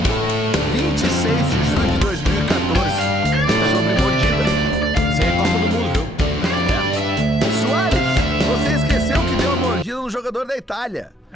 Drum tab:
CC |----------------|x---------------|----------------|----------------|
RD |x-x-x-x---------|----------------|----------------|----------------|
HH |----------------|--x-x-x-x-x-x-x-|x-x-x-x-x-x-x-x-|x-x-x-x-x-x-x-x-|
SD |----o---o-------|----o-------o---|----o-------o---|----o-------o---|
T1 |----------oo----|----------------|----------------|----------------|
T2 |------------o---|----------------|----------------|----------------|
FT |--------------oo|----------------|----------------|----------------|
BD |o---------------|o-o---o---------|o-o-----o-o-----|o-o---o---------|

CC |----------------|
RD |----------------|
HH |x-x-x-x-x-x-x-x-|
SD |----o-------o---|
T1 |----------------|
T2 |----------------|
FT |----------------|
BD |o-o-----o-o-----|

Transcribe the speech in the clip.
26 de junho de 2014. Sobre mordida. Isso aí é Copa do Mundo, viu? É. Soares, você esqueceu que deu a mordida no jogador da Itália.